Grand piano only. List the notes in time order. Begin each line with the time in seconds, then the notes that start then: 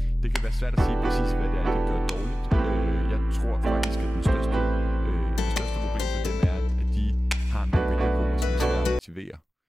0.77 E3 B3 D4 F#4 G4 A4
1.02 E3 B3 D4 F#4 G4 B4
1.64 E3 B3 D4 F#4 G4 A4
2.51 A2 A3 B3 G4 B4
2.59 C4
3.63 A2 A3 C4 G4 D5
4.25 A2 A3 C4 G4 C5
4.50 A2 A3 C4 G4 B4
7.73 B2 A3 D4 F#4 B4
7.98 B2 A3 D4 F#4 B4
8.60 B2 A3 D4 F#4 B4